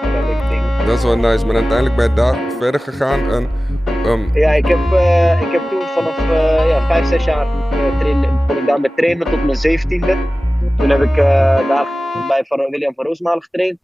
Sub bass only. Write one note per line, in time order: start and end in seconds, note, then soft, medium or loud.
0.04 0.40 G#1 loud
0.42 1.15 A#1 medium
1.19 1.75 F#1 loud
1.77 1.97 A#1 medium
1.96 2.32 C#2 medium
3.11 3.48 F1 medium
3.50 4.23 F#1 medium
4.26 4.82 A#1 loud
4.85 5.02 C#2 medium
5.04 5.40 F2 loud
6.19 6.55 G#1 medium
6.57 7.30 A#1 medium
7.34 7.90 F#1 loud
7.93 8.13 A#1 medium
8.11 8.47 C#2 loud
9.27 9.63 F1 medium
9.65 10.38 F#1 medium
10.42 10.98 A#1 loud
11.01 11.18 C#2 medium
11.19 11.55 F2 loud